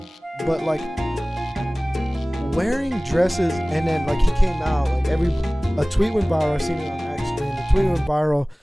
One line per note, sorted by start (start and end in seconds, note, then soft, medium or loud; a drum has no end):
0.22 0.62 F5 loud
0.39 0.77 C3 medium
0.39 0.78 D#3 medium
0.39 0.78 G#3 medium
0.39 0.78 C4 medium
0.39 0.78 F4 medium
0.39 cowbell loud
0.39 low agogo loud
0.39 long guiro medium
0.39 claves medium
0.39 maracas medium
0.59 0.96 F4 medium
0.59 0.81 G5 medium
0.59 maracas soft
0.78 0.97 D#3 medium
0.78 0.97 G#3 medium
0.78 0.98 C4 medium
0.78 0.97 F4 medium
0.78 0.98 G#5 loud
0.78 cowbell medium
0.78 low timbale medium
0.78 low agogo medium
0.78 short guiro medium
0.78 maracas soft
0.97 1.52 A#1 loud
0.97 1.17 D#3 medium
0.97 1.16 G#3 medium
0.97 1.17 C4 medium
0.97 1.16 F4 medium
0.97 1.17 F4 medium
0.97 1.20 A#5 loud
0.97 cowbell medium
0.97 low agogo loud
0.97 short guiro medium
0.97 claves medium
0.97 maracas medium
1.17 1.36 C#4 medium
1.17 1.57 G#5 loud
1.17 muted nylon-string guitar stroke medium
1.17 cowbell loud
1.17 long guiro medium
1.17 maracas medium
1.36 1.74 F4 medium
1.36 low agogo medium
1.36 maracas soft
1.55 2.47 C2 medium
1.55 1.94 F3 medium
1.55 1.94 G#3 medium
1.55 1.95 C#4 medium
1.55 1.95 F4 medium
1.55 1.75 G#5 medium
1.55 cowbell medium
1.55 low timbale medium
1.55 low agogo loud
1.55 short guiro medium
1.55 claves medium
1.55 maracas soft
1.75 1.94 G4 medium
1.75 2.12 G5 loud
1.75 cowbell medium
1.75 short guiro medium
1.75 maracas medium
1.94 2.33 C3 medium
1.94 2.32 G3 medium
1.94 2.32 A#3 medium
1.94 2.14 C4 medium
1.94 2.33 E4 medium
1.94 2.33 G4 medium
1.94 cowbell loud
1.94 low agogo medium
1.94 long guiro medium
1.94 maracas medium
2.14 2.52 E4 medium
2.14 maracas soft
2.33 2.52 G3 medium
2.33 2.52 A#3 medium
2.33 2.52 E4 medium
2.33 2.51 G4 medium
2.33 cowbell medium
2.33 low timbale medium
2.33 low agogo loud
2.33 short guiro medium
2.33 claves medium
2.33 maracas soft
2.53 3.07 F2 loud
2.53 2.72 G3 medium
2.53 2.72 A#3 medium
2.53 2.72 E4 medium
2.53 2.72 F4 medium
2.53 2.71 G4 medium
2.53 low agogo medium
2.53 short guiro medium
2.53 maracas medium
2.72 2.91 C5 medium
2.72 muted nylon-string guitar stroke medium
2.72 cowbell loud
2.72 low agogo medium
2.72 long guiro medium
2.72 maracas medium
2.91 3.29 F4 medium
2.91 low agogo loud
2.91 claves medium
2.91 maracas soft
3.11 4.02 F2 loud
3.11 3.49 D#3 medium
3.11 3.49 G#3 medium
3.11 3.49 C4 medium
3.11 3.50 F4 medium
3.11 cowbell medium
3.11 low timbale medium
3.11 short guiro medium
3.11 maracas soft
3.30 3.68 C4 medium
3.30 3.72 F5 loud
3.30 cowbell medium
3.30 short guiro medium
3.30 maracas medium
3.49 3.88 C3 medium
3.49 3.87 D#3 medium
3.49 3.87 G#3 medium
3.49 3.88 C4 medium
3.49 3.88 F4 medium
3.49 cowbell loud
3.49 low agogo loud
3.49 long guiro medium
3.49 claves medium
3.49 maracas medium
3.69 4.07 F4 medium
3.69 4.11 G5 loud
3.69 maracas soft
3.88 4.07 D#3 medium
3.88 4.07 G#3 medium
3.88 4.07 C4 medium
3.88 4.06 F4 medium
3.88 cowbell medium
3.88 low timbale medium
3.88 low agogo medium
3.88 short guiro medium
3.88 maracas soft
4.07 4.62 A#1 loud
4.07 4.27 D#3 medium
4.07 4.26 G#3 medium
4.07 4.27 C4 medium
4.07 4.26 F4 medium
4.07 4.27 F4 medium
4.07 4.30 A#5 loud
4.07 cowbell medium
4.07 low agogo loud
4.07 short guiro medium
4.07 claves medium
4.07 maracas medium
4.27 4.46 C#4 medium
4.27 4.88 G#5 loud
4.27 muted nylon-string guitar stroke medium
4.27 cowbell loud
4.27 long guiro medium
4.27 maracas medium
4.47 4.84 F4 medium
4.47 low agogo medium
4.47 maracas soft
4.66 5.57 C2 medium
4.66 5.04 F3 medium
4.66 5.04 G#3 medium
4.66 5.05 C#4 medium
4.66 5.05 F4 medium
4.66 cowbell medium
4.66 low timbale medium
4.66 low agogo loud
4.66 short guiro medium
4.66 claves medium
4.66 maracas soft
4.85 5.04 G4 medium
4.85 5.25 G5 medium
4.85 cowbell medium
4.85 short guiro medium
4.85 maracas medium
5.05 5.43 C3 medium
5.05 5.42 G3 medium
5.05 5.43 A#3 medium
5.05 5.24 C4 medium
5.05 5.43 E4 medium
5.05 5.44 G4 medium
5.05 cowbell loud
5.05 low agogo medium
5.05 long guiro medium
5.05 maracas medium
5.25 5.62 E4 medium
5.25 maracas soft
5.43 5.62 G3 medium
5.43 5.63 A#3 medium
5.43 5.63 E4 medium
5.43 5.62 G4 medium
5.43 cowbell medium
5.43 low timbale medium
5.43 low agogo loud
5.43 short guiro medium
5.43 claves medium
5.43 maracas soft
5.63 6.17 F2 loud
5.63 5.82 G3 medium
5.63 5.82 A#3 medium
5.63 5.82 E4 medium
5.63 5.82 F4 medium
5.63 5.82 G4 medium
5.63 low agogo medium
5.63 short guiro medium
5.63 maracas medium
5.82 6.02 C5 medium
5.82 muted nylon-string guitar stroke medium
5.82 cowbell loud
5.82 low agogo medium
5.82 long guiro medium
5.82 maracas medium
6.01 6.40 F4 medium
6.01 low agogo loud
6.01 claves medium
6.01 maracas soft
6.20 7.12 F2 medium
6.20 6.59 D#3 medium
6.20 6.59 G#3 medium
6.20 6.60 C4 medium
6.20 6.60 F4 medium
6.20 cowbell medium
6.20 low timbale medium
6.20 short guiro medium
6.20 maracas soft
6.40 6.78 C4 medium
6.40 6.59 F5 medium
6.40 cowbell medium
6.40 short guiro medium
6.40 maracas medium
6.59 6.98 C3 medium
6.59 6.97 D#3 medium
6.59 6.98 G#3 medium
6.59 6.98 C4 medium
6.59 6.99 F4 medium
6.59 6.82 F5 medium
6.59 cowbell loud
6.59 low agogo loud
6.59 long guiro medium
6.59 claves medium
6.59 maracas medium
6.79 7.17 F4 medium
6.79 7.21 G5 loud
6.79 maracas soft
6.98 7.17 D#3 medium
6.98 7.17 G#3 medium
6.98 7.18 C4 medium
6.98 7.17 F4 medium
6.98 cowbell medium
6.98 low timbale medium
6.98 low agogo medium
6.98 short guiro medium
6.98 maracas soft
7.18 7.72 A#1 medium
7.18 7.37 D#3 medium
7.18 7.37 G#3 medium
7.18 7.37 C4 medium
7.18 7.37 F4 medium
7.18 7.38 A#5 loud
7.18 cowbell medium
7.18 low agogo loud
7.18 short guiro medium
7.18 claves medium
7.18 maracas medium
7.37 7.56 C#4 medium
7.37 7.75 G#5 loud
7.37 muted nylon-string guitar stroke medium
7.37 cowbell loud
7.37 long guiro medium
7.37 maracas medium
7.57 7.95 F4 medium
7.57 low agogo medium
7.57 maracas soft
7.76 8.07 C2 loud
7.76 8.07 F3 medium
7.76 8.07 G#3 medium
7.76 8.07 C#4 medium
7.76 8.07 F4 medium
7.76 7.95 G#5 medium
7.76 cowbell medium
7.76 low timbale medium
7.76 low agogo loud
7.76 short guiro medium
7.76 claves medium
7.76 maracas soft
7.95 8.07 G4 medium
7.95 8.07 G5 medium
7.95 cowbell medium
7.95 short guiro medium
7.95 maracas medium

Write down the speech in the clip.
but like wearing dresses and then like he came out like every a tweet went viral. I've seen it on Axe Stream. A tweet went viral